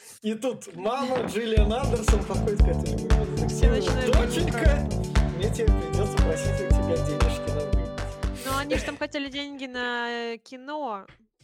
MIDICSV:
0, 0, Header, 1, 5, 480
1, 0, Start_track
1, 0, Key_signature, 2, "major"
1, 0, Tempo, 512821
1, 1473, Time_signature, 4, 2, 24, 8
1, 10338, End_track
2, 0, Start_track
2, 0, Title_t, "Alto saxophone"
2, 0, Program_c, 0, 65
2, 5313, Note_on_c, 0, 67, 101
2, 5791, Note_on_c, 0, 73, 109
2, 5805, Note_off_c, 0, 67, 0
2, 6271, Note_on_c, 0, 74, 112
2, 6285, Note_off_c, 0, 73, 0
2, 8672, Note_off_c, 0, 74, 0
2, 10338, End_track
3, 0, Start_track
3, 0, Title_t, "Analog synth pad"
3, 0, Program_c, 1, 89
3, 1472, Note_on_c, 1, 66, 70
3, 1473, Note_on_c, 1, 50, 77
3, 1473, Note_on_c, 1, 54, 74
3, 1473, Note_on_c, 1, 57, 71
3, 1474, Note_on_c, 1, 69, 88
3, 5275, Note_off_c, 1, 57, 0
3, 5275, Note_off_c, 1, 66, 0
3, 5276, Note_off_c, 1, 54, 0
3, 5276, Note_off_c, 1, 69, 0
3, 5316, Note_on_c, 1, 55, 71
3, 5316, Note_on_c, 1, 67, 72
3, 5316, Note_on_c, 1, 71, 89
3, 5317, Note_on_c, 1, 59, 74
3, 9116, Note_off_c, 1, 50, 0
3, 9117, Note_off_c, 1, 55, 0
3, 9117, Note_off_c, 1, 67, 0
3, 9117, Note_off_c, 1, 71, 0
3, 9118, Note_off_c, 1, 59, 0
3, 10338, End_track
4, 0, Start_track
4, 0, Title_t, "Picked electric bass"
4, 0, Program_c, 2, 34
4, 1472, Note_on_c, 2, 38, 91
4, 1566, Note_off_c, 2, 38, 0
4, 1712, Note_on_c, 2, 33, 99
4, 1806, Note_off_c, 2, 33, 0
4, 1952, Note_on_c, 2, 38, 77
4, 2046, Note_off_c, 2, 38, 0
4, 2192, Note_on_c, 2, 33, 81
4, 2287, Note_off_c, 2, 33, 0
4, 2429, Note_on_c, 2, 38, 98
4, 2619, Note_off_c, 2, 38, 0
4, 2674, Note_on_c, 2, 33, 76
4, 2767, Note_off_c, 2, 33, 0
4, 2910, Note_on_c, 2, 38, 89
4, 3006, Note_off_c, 2, 38, 0
4, 3152, Note_on_c, 2, 33, 83
4, 3247, Note_off_c, 2, 33, 0
4, 3395, Note_on_c, 2, 38, 92
4, 3488, Note_off_c, 2, 38, 0
4, 3633, Note_on_c, 2, 33, 98
4, 3727, Note_off_c, 2, 33, 0
4, 3874, Note_on_c, 2, 38, 76
4, 3968, Note_off_c, 2, 38, 0
4, 4114, Note_on_c, 2, 33, 85
4, 4207, Note_off_c, 2, 33, 0
4, 4357, Note_on_c, 2, 38, 99
4, 4543, Note_off_c, 2, 38, 0
4, 4593, Note_on_c, 2, 33, 76
4, 4687, Note_off_c, 2, 33, 0
4, 4833, Note_on_c, 2, 38, 88
4, 4927, Note_off_c, 2, 38, 0
4, 5074, Note_on_c, 2, 33, 83
4, 5167, Note_off_c, 2, 33, 0
4, 5313, Note_on_c, 2, 43, 95
4, 5407, Note_off_c, 2, 43, 0
4, 5552, Note_on_c, 2, 31, 98
4, 5646, Note_off_c, 2, 31, 0
4, 5791, Note_on_c, 2, 43, 80
4, 5886, Note_off_c, 2, 43, 0
4, 6033, Note_on_c, 2, 31, 89
4, 6127, Note_off_c, 2, 31, 0
4, 6276, Note_on_c, 2, 43, 101
4, 6462, Note_off_c, 2, 43, 0
4, 6513, Note_on_c, 2, 31, 78
4, 6607, Note_off_c, 2, 31, 0
4, 6755, Note_on_c, 2, 43, 89
4, 6848, Note_off_c, 2, 43, 0
4, 6992, Note_on_c, 2, 31, 87
4, 7086, Note_off_c, 2, 31, 0
4, 7236, Note_on_c, 2, 43, 94
4, 7328, Note_off_c, 2, 43, 0
4, 7473, Note_on_c, 2, 31, 96
4, 7567, Note_off_c, 2, 31, 0
4, 7710, Note_on_c, 2, 43, 82
4, 7805, Note_off_c, 2, 43, 0
4, 7953, Note_on_c, 2, 31, 86
4, 8047, Note_off_c, 2, 31, 0
4, 8192, Note_on_c, 2, 43, 100
4, 8380, Note_off_c, 2, 43, 0
4, 8432, Note_on_c, 2, 31, 79
4, 8527, Note_off_c, 2, 31, 0
4, 8676, Note_on_c, 2, 43, 84
4, 8768, Note_off_c, 2, 43, 0
4, 8912, Note_on_c, 2, 31, 97
4, 9007, Note_off_c, 2, 31, 0
4, 10338, End_track
5, 0, Start_track
5, 0, Title_t, "Drums"
5, 1468, Note_on_c, 9, 42, 62
5, 1473, Note_on_c, 9, 36, 106
5, 1562, Note_off_c, 9, 42, 0
5, 1566, Note_off_c, 9, 36, 0
5, 1591, Note_on_c, 9, 42, 45
5, 1685, Note_off_c, 9, 42, 0
5, 1719, Note_on_c, 9, 42, 104
5, 1813, Note_off_c, 9, 42, 0
5, 1832, Note_on_c, 9, 42, 61
5, 1926, Note_off_c, 9, 42, 0
5, 1952, Note_on_c, 9, 36, 103
5, 1956, Note_on_c, 9, 39, 104
5, 1961, Note_on_c, 9, 42, 64
5, 2045, Note_off_c, 9, 36, 0
5, 2049, Note_off_c, 9, 39, 0
5, 2055, Note_off_c, 9, 42, 0
5, 2071, Note_on_c, 9, 42, 47
5, 2165, Note_off_c, 9, 42, 0
5, 2192, Note_on_c, 9, 42, 95
5, 2285, Note_off_c, 9, 42, 0
5, 2317, Note_on_c, 9, 42, 59
5, 2411, Note_off_c, 9, 42, 0
5, 2429, Note_on_c, 9, 36, 115
5, 2432, Note_on_c, 9, 42, 66
5, 2523, Note_off_c, 9, 36, 0
5, 2526, Note_off_c, 9, 42, 0
5, 2556, Note_on_c, 9, 42, 43
5, 2650, Note_off_c, 9, 42, 0
5, 2676, Note_on_c, 9, 42, 103
5, 2770, Note_off_c, 9, 42, 0
5, 2790, Note_on_c, 9, 42, 68
5, 2883, Note_off_c, 9, 42, 0
5, 2911, Note_on_c, 9, 36, 98
5, 2915, Note_on_c, 9, 39, 109
5, 2916, Note_on_c, 9, 42, 65
5, 3004, Note_off_c, 9, 36, 0
5, 3008, Note_off_c, 9, 39, 0
5, 3010, Note_off_c, 9, 42, 0
5, 3033, Note_on_c, 9, 42, 41
5, 3127, Note_off_c, 9, 42, 0
5, 3155, Note_on_c, 9, 42, 105
5, 3248, Note_off_c, 9, 42, 0
5, 3275, Note_on_c, 9, 42, 63
5, 3369, Note_off_c, 9, 42, 0
5, 3396, Note_on_c, 9, 36, 109
5, 3400, Note_on_c, 9, 42, 61
5, 3489, Note_off_c, 9, 36, 0
5, 3494, Note_off_c, 9, 42, 0
5, 3507, Note_on_c, 9, 42, 46
5, 3600, Note_off_c, 9, 42, 0
5, 3636, Note_on_c, 9, 39, 57
5, 3642, Note_on_c, 9, 42, 103
5, 3729, Note_off_c, 9, 39, 0
5, 3735, Note_off_c, 9, 42, 0
5, 3752, Note_on_c, 9, 42, 63
5, 3846, Note_off_c, 9, 42, 0
5, 3874, Note_on_c, 9, 42, 59
5, 3875, Note_on_c, 9, 36, 111
5, 3877, Note_on_c, 9, 39, 113
5, 3968, Note_off_c, 9, 36, 0
5, 3968, Note_off_c, 9, 42, 0
5, 3971, Note_off_c, 9, 39, 0
5, 3995, Note_on_c, 9, 42, 44
5, 4088, Note_off_c, 9, 42, 0
5, 4114, Note_on_c, 9, 42, 97
5, 4208, Note_off_c, 9, 42, 0
5, 4228, Note_on_c, 9, 42, 60
5, 4321, Note_off_c, 9, 42, 0
5, 4355, Note_on_c, 9, 42, 69
5, 4357, Note_on_c, 9, 36, 125
5, 4449, Note_off_c, 9, 42, 0
5, 4451, Note_off_c, 9, 36, 0
5, 4480, Note_on_c, 9, 42, 44
5, 4574, Note_off_c, 9, 42, 0
5, 4594, Note_on_c, 9, 42, 88
5, 4687, Note_off_c, 9, 42, 0
5, 4715, Note_on_c, 9, 42, 64
5, 4809, Note_off_c, 9, 42, 0
5, 4833, Note_on_c, 9, 36, 112
5, 4834, Note_on_c, 9, 39, 125
5, 4839, Note_on_c, 9, 42, 67
5, 4927, Note_off_c, 9, 36, 0
5, 4927, Note_off_c, 9, 39, 0
5, 4932, Note_off_c, 9, 42, 0
5, 4948, Note_on_c, 9, 42, 41
5, 5041, Note_off_c, 9, 42, 0
5, 5078, Note_on_c, 9, 42, 102
5, 5172, Note_off_c, 9, 42, 0
5, 5194, Note_on_c, 9, 42, 67
5, 5287, Note_off_c, 9, 42, 0
5, 5314, Note_on_c, 9, 36, 110
5, 5322, Note_on_c, 9, 42, 69
5, 5407, Note_off_c, 9, 36, 0
5, 5415, Note_off_c, 9, 42, 0
5, 5441, Note_on_c, 9, 42, 48
5, 5534, Note_off_c, 9, 42, 0
5, 5555, Note_on_c, 9, 42, 103
5, 5648, Note_off_c, 9, 42, 0
5, 5668, Note_on_c, 9, 42, 63
5, 5762, Note_off_c, 9, 42, 0
5, 5788, Note_on_c, 9, 39, 117
5, 5789, Note_on_c, 9, 42, 59
5, 5791, Note_on_c, 9, 36, 110
5, 5882, Note_off_c, 9, 39, 0
5, 5883, Note_off_c, 9, 42, 0
5, 5884, Note_off_c, 9, 36, 0
5, 5913, Note_on_c, 9, 42, 46
5, 6007, Note_off_c, 9, 42, 0
5, 6035, Note_on_c, 9, 42, 94
5, 6128, Note_off_c, 9, 42, 0
5, 6153, Note_on_c, 9, 42, 69
5, 6246, Note_off_c, 9, 42, 0
5, 6274, Note_on_c, 9, 42, 57
5, 6276, Note_on_c, 9, 36, 123
5, 6368, Note_off_c, 9, 42, 0
5, 6370, Note_off_c, 9, 36, 0
5, 6388, Note_on_c, 9, 42, 47
5, 6482, Note_off_c, 9, 42, 0
5, 6514, Note_on_c, 9, 42, 94
5, 6607, Note_off_c, 9, 42, 0
5, 6638, Note_on_c, 9, 42, 63
5, 6732, Note_off_c, 9, 42, 0
5, 6752, Note_on_c, 9, 39, 111
5, 6755, Note_on_c, 9, 36, 113
5, 6758, Note_on_c, 9, 42, 63
5, 6845, Note_off_c, 9, 39, 0
5, 6849, Note_off_c, 9, 36, 0
5, 6851, Note_off_c, 9, 42, 0
5, 6876, Note_on_c, 9, 42, 45
5, 6970, Note_off_c, 9, 42, 0
5, 6996, Note_on_c, 9, 42, 104
5, 7090, Note_off_c, 9, 42, 0
5, 7111, Note_on_c, 9, 42, 65
5, 7204, Note_off_c, 9, 42, 0
5, 7232, Note_on_c, 9, 42, 63
5, 7236, Note_on_c, 9, 36, 118
5, 7325, Note_off_c, 9, 42, 0
5, 7330, Note_off_c, 9, 36, 0
5, 7348, Note_on_c, 9, 42, 42
5, 7442, Note_off_c, 9, 42, 0
5, 7477, Note_on_c, 9, 39, 59
5, 7481, Note_on_c, 9, 42, 86
5, 7571, Note_off_c, 9, 39, 0
5, 7575, Note_off_c, 9, 42, 0
5, 7598, Note_on_c, 9, 42, 58
5, 7691, Note_off_c, 9, 42, 0
5, 7708, Note_on_c, 9, 42, 57
5, 7710, Note_on_c, 9, 36, 96
5, 7713, Note_on_c, 9, 39, 112
5, 7802, Note_off_c, 9, 42, 0
5, 7803, Note_off_c, 9, 36, 0
5, 7806, Note_off_c, 9, 39, 0
5, 7837, Note_on_c, 9, 42, 47
5, 7931, Note_off_c, 9, 42, 0
5, 7953, Note_on_c, 9, 42, 93
5, 8046, Note_off_c, 9, 42, 0
5, 8071, Note_on_c, 9, 42, 63
5, 8164, Note_off_c, 9, 42, 0
5, 8193, Note_on_c, 9, 36, 122
5, 8195, Note_on_c, 9, 42, 64
5, 8286, Note_off_c, 9, 36, 0
5, 8289, Note_off_c, 9, 42, 0
5, 8320, Note_on_c, 9, 42, 46
5, 8414, Note_off_c, 9, 42, 0
5, 8437, Note_on_c, 9, 42, 88
5, 8531, Note_off_c, 9, 42, 0
5, 8559, Note_on_c, 9, 42, 60
5, 8652, Note_off_c, 9, 42, 0
5, 8674, Note_on_c, 9, 39, 120
5, 8676, Note_on_c, 9, 36, 102
5, 8677, Note_on_c, 9, 42, 60
5, 8768, Note_off_c, 9, 39, 0
5, 8769, Note_off_c, 9, 36, 0
5, 8771, Note_off_c, 9, 42, 0
5, 8795, Note_on_c, 9, 42, 41
5, 8888, Note_off_c, 9, 42, 0
5, 8909, Note_on_c, 9, 42, 104
5, 9003, Note_off_c, 9, 42, 0
5, 9035, Note_on_c, 9, 42, 65
5, 9128, Note_off_c, 9, 42, 0
5, 10338, End_track
0, 0, End_of_file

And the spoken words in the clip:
И тут мама Джиллиан Андерсон подходит к этой любимой детективу. Доченька, мне теперь придется просить у тебя денежки на выпить. Ну, они же там хотели деньги на кино.